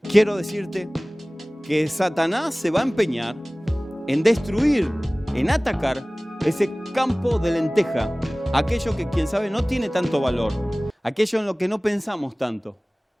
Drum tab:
HH |x-xxxxxxx-xxxxxx|x-xxxxxxx-xxxxxx|x-xxxxxxxxxxxxxx|
SD |----o-------o---|----o-------o---|----o-------o---|
BD |----------------|o-----o-o-------|o-----o-o-o-----|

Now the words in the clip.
Quiero decirte que Satanás se va a empeñar en destruir, en atacar ese campo de lenteja, aquello que quien sabe no tiene tanto valor, aquello en lo que no pensamos tanto